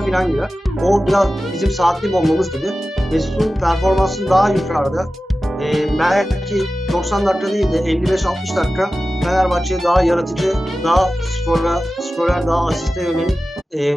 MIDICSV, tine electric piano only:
0, 0, Header, 1, 2, 480
1, 0, Start_track
1, 0, Tempo, 581395
1, 1369, Time_signature, 4, 2, 24, 8
1, 11248, End_track
2, 0, Start_track
2, 0, Title_t, "Tine electric piano"
2, 0, Program_c, 0, 4
2, 0, Note_on_c, 0, 55, 67
2, 0, Note_on_c, 0, 60, 66
2, 0, Note_on_c, 0, 61, 62
2, 0, Note_on_c, 0, 64, 72
2, 309, Note_off_c, 0, 55, 0
2, 312, Note_off_c, 0, 60, 0
2, 314, Note_off_c, 0, 61, 0
2, 317, Note_off_c, 0, 64, 0
2, 634, Note_on_c, 0, 55, 86
2, 640, Note_on_c, 0, 60, 71
2, 643, Note_on_c, 0, 61, 73
2, 647, Note_on_c, 0, 64, 89
2, 873, Note_off_c, 0, 55, 0
2, 876, Note_off_c, 0, 60, 0
2, 877, Note_off_c, 0, 61, 0
2, 879, Note_off_c, 0, 64, 0
2, 1010, Note_on_c, 0, 55, 63
2, 1013, Note_on_c, 0, 60, 61
2, 1020, Note_on_c, 0, 61, 62
2, 1023, Note_on_c, 0, 64, 66
2, 1363, Note_off_c, 0, 55, 0
2, 1365, Note_off_c, 0, 60, 0
2, 1368, Note_off_c, 0, 61, 0
2, 1370, Note_off_c, 0, 64, 0
2, 2205, Note_on_c, 0, 56, 58
2, 2213, Note_on_c, 0, 59, 48
2, 2215, Note_on_c, 0, 62, 53
2, 2222, Note_on_c, 0, 67, 58
2, 2357, Note_off_c, 0, 56, 0
2, 2361, Note_off_c, 0, 59, 0
2, 2363, Note_off_c, 0, 62, 0
2, 2366, Note_off_c, 0, 67, 0
2, 2446, Note_on_c, 0, 56, 66
2, 2450, Note_on_c, 0, 59, 63
2, 2458, Note_on_c, 0, 62, 59
2, 2461, Note_on_c, 0, 67, 71
2, 2912, Note_off_c, 0, 56, 0
2, 2914, Note_off_c, 0, 59, 0
2, 2918, Note_off_c, 0, 62, 0
2, 2919, Note_off_c, 0, 67, 0
2, 3169, Note_on_c, 0, 56, 73
2, 3174, Note_on_c, 0, 59, 73
2, 3181, Note_on_c, 0, 62, 64
2, 3184, Note_on_c, 0, 67, 83
2, 3404, Note_off_c, 0, 56, 0
2, 3407, Note_off_c, 0, 59, 0
2, 3410, Note_off_c, 0, 62, 0
2, 3411, Note_off_c, 0, 67, 0
2, 3519, Note_on_c, 0, 56, 70
2, 3523, Note_on_c, 0, 59, 58
2, 3530, Note_on_c, 0, 62, 63
2, 3534, Note_on_c, 0, 67, 69
2, 4148, Note_off_c, 0, 56, 0
2, 4150, Note_off_c, 0, 59, 0
2, 4154, Note_off_c, 0, 62, 0
2, 4156, Note_off_c, 0, 67, 0
2, 4474, Note_on_c, 0, 56, 80
2, 4479, Note_on_c, 0, 59, 71
2, 4486, Note_on_c, 0, 62, 83
2, 4490, Note_on_c, 0, 67, 87
2, 4712, Note_off_c, 0, 56, 0
2, 4715, Note_off_c, 0, 59, 0
2, 4718, Note_off_c, 0, 62, 0
2, 4720, Note_off_c, 0, 67, 0
2, 4849, Note_on_c, 0, 56, 60
2, 4856, Note_on_c, 0, 59, 54
2, 4862, Note_on_c, 0, 62, 58
2, 4866, Note_on_c, 0, 67, 68
2, 5202, Note_off_c, 0, 56, 0
2, 5205, Note_off_c, 0, 59, 0
2, 5209, Note_off_c, 0, 62, 0
2, 5210, Note_off_c, 0, 67, 0
2, 6043, Note_on_c, 0, 57, 61
2, 6050, Note_on_c, 0, 62, 52
2, 6056, Note_on_c, 0, 63, 50
2, 6060, Note_on_c, 0, 66, 60
2, 6196, Note_off_c, 0, 57, 0
2, 6199, Note_off_c, 0, 62, 0
2, 6202, Note_off_c, 0, 63, 0
2, 6204, Note_off_c, 0, 66, 0
2, 6287, Note_on_c, 0, 57, 63
2, 6291, Note_on_c, 0, 62, 59
2, 6297, Note_on_c, 0, 63, 58
2, 6300, Note_on_c, 0, 66, 72
2, 6752, Note_off_c, 0, 57, 0
2, 6754, Note_off_c, 0, 62, 0
2, 6757, Note_off_c, 0, 63, 0
2, 6759, Note_off_c, 0, 66, 0
2, 7004, Note_on_c, 0, 57, 70
2, 7011, Note_on_c, 0, 62, 69
2, 7016, Note_on_c, 0, 63, 64
2, 7019, Note_on_c, 0, 66, 78
2, 7241, Note_off_c, 0, 57, 0
2, 7245, Note_off_c, 0, 62, 0
2, 7247, Note_off_c, 0, 63, 0
2, 7249, Note_off_c, 0, 66, 0
2, 7355, Note_on_c, 0, 57, 67
2, 7363, Note_on_c, 0, 62, 66
2, 7369, Note_on_c, 0, 63, 62
2, 7373, Note_on_c, 0, 66, 72
2, 7987, Note_off_c, 0, 57, 0
2, 7991, Note_off_c, 0, 62, 0
2, 7993, Note_off_c, 0, 63, 0
2, 7996, Note_off_c, 0, 66, 0
2, 8320, Note_on_c, 0, 57, 73
2, 8327, Note_on_c, 0, 62, 63
2, 8333, Note_on_c, 0, 63, 65
2, 8338, Note_on_c, 0, 68, 82
2, 8556, Note_off_c, 0, 57, 0
2, 8559, Note_off_c, 0, 62, 0
2, 8562, Note_off_c, 0, 63, 0
2, 8564, Note_off_c, 0, 68, 0
2, 8692, Note_on_c, 0, 57, 65
2, 8697, Note_on_c, 0, 62, 62
2, 8701, Note_on_c, 0, 63, 61
2, 8707, Note_on_c, 0, 66, 65
2, 9044, Note_off_c, 0, 57, 0
2, 9047, Note_off_c, 0, 62, 0
2, 9048, Note_off_c, 0, 63, 0
2, 9051, Note_off_c, 0, 66, 0
2, 9891, Note_on_c, 0, 60, 59
2, 9897, Note_on_c, 0, 61, 55
2, 9904, Note_on_c, 0, 64, 49
2, 9910, Note_on_c, 0, 67, 63
2, 10041, Note_off_c, 0, 60, 0
2, 10044, Note_off_c, 0, 61, 0
2, 10047, Note_off_c, 0, 64, 0
2, 10050, Note_off_c, 0, 67, 0
2, 10134, Note_on_c, 0, 60, 69
2, 10141, Note_on_c, 0, 61, 57
2, 10145, Note_on_c, 0, 64, 68
2, 10151, Note_on_c, 0, 67, 71
2, 10597, Note_off_c, 0, 60, 0
2, 10600, Note_off_c, 0, 61, 0
2, 10602, Note_off_c, 0, 64, 0
2, 10605, Note_off_c, 0, 67, 0
2, 10849, Note_on_c, 0, 60, 76
2, 10855, Note_on_c, 0, 61, 64
2, 10863, Note_on_c, 0, 64, 69
2, 10868, Note_on_c, 0, 67, 78
2, 10963, Note_off_c, 0, 60, 0
2, 10966, Note_off_c, 0, 61, 0
2, 10970, Note_off_c, 0, 64, 0
2, 10973, Note_off_c, 0, 67, 0
2, 11196, Note_on_c, 0, 56, 68
2, 11202, Note_on_c, 0, 59, 61
2, 11210, Note_on_c, 0, 62, 61
2, 11214, Note_on_c, 0, 67, 68
2, 11248, Note_off_c, 0, 56, 0
2, 11248, Note_off_c, 0, 59, 0
2, 11248, Note_off_c, 0, 62, 0
2, 11248, Note_off_c, 0, 67, 0
2, 11248, End_track
0, 0, End_of_file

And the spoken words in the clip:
falan girer. O biraz bizim saatli bombamız gibi. Mesut'un performansın daha yukarıda. E, belki 90 dakika değil de 55-60 dakika Fenerbahçe'ye daha yaratıcı, daha skora, skorer, daha asiste yönelik e,